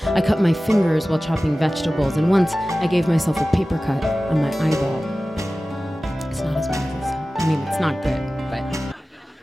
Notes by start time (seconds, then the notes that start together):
Already playing: B2 E3 D4 E4 G4 A4 B4 D5 E5
0.02 E2 G3, kick, ride
0.06 G4 E5
0.37 E4
0.69 E3 G4 D5, cross-stick, ride
1.03 G3
1.36 E2 B2, cross-stick, ride
1.69 D4, ride
1.91 F#4
2.01 A1 A2 G3 A3 C#5, kick, ride
2.12 G4
2.36 E4 G5
2.53 A5
2.68 E3 G5, cross-stick, ride
3.03 G3
3.35 E2 G5, cross-stick, ride
3.69 C#4, ride
4.02 A1 A2 G3 A3 C#5 E5, kick, ride
4.35 D4
4.52 E4
4.69 E3 G4 C#5, snare, ride
5.03 G3
5.36 E2 G2, snare, ride
5.70 C#4, ride
6.03 C2 C3 C4 D4 E4, kick, ride
6.38 G4 D5
6.55 E5
6.69 G3 F#5, snare, ride
7.02 C4 G5
7.35 G2 A5, snare
7.67 G5
7.71 D4 D5, ride
8.04 C2 C3 C4 D4, kick, ride
8.39 C4 G4
8.71 G3, snare, ride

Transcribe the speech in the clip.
I cut my fingers while chopping vegetables, and once I gave myself a paper cut on my eyeball. It's not as bad as it sounds. I mean, it's not good, but.